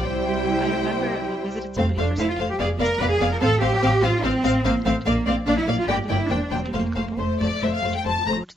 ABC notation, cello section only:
X:1
M:4/4
L:1/16
Q:1/4=143
K:F
V:1 name="Cello section"
E12 z4 | C2 D2 E F2 G _A2 B2 _c A2 B | A2 G4 F2 C4 B,2 A,2 | B,2 C2 D E2 F G2 E2 D3 C |
B,4 A,8- A,2 z2 |]